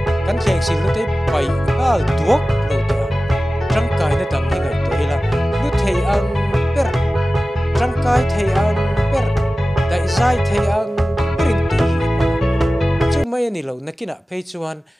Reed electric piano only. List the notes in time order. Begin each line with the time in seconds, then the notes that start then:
Already playing: G#4 B4 C#5 E5
0.06 G#4 B4 E5
0.47 G#4 B4 E5
0.67 G#4 B4 E5
0.87 G#4 B4 E5
1.27 G#4 B4 E5
1.68 G#4 C#5 E5
2.08 G#4 C#5 E5
2.28 G#4 C#5 E5
2.48 G#4 C#5 E5
2.89 G#4 C#5 E5
3.30 G#4 C#5 E5
3.70 G#4 C#5 E5
3.90 G#4 C#5 E5
4.11 G#4 C#5 E5
4.51 G#4 C#5 E5
4.91 G#4 B4 E5
5.32 G#4 B4 E5
5.52 G#4 B4 E5
5.73 G#4 B4 E5
6.13 G#4 B4 E5
6.53 G#4 B4 E5
6.93 G#4 B4 E5
7.14 G#4 B4 E5
7.34 G#4 B4 E5
7.75 G#4 B4 E5
8.15 G#4 C#5 E5
8.56 G#4 C#5 E5
8.77 G#4 C#5 E5
8.97 G#4 C#5 E5
9.36 G#4 C#5 E5
9.76 G#4 C#5 E5
10.17 G#4 C#5 E5
10.38 G#4 C#5 E5
10.57 G#4 C#5 E5
10.98 G#4 C#5 E5
11.17 G#4 C#5 E5
11.39 E4 G#4 B4 E5
11.80 E4 G#4 B4 E5
12.20 E4 G#4 B4 E5
12.61 E4 G#4 B4 E5
13.00 E4 G#4 B4 E5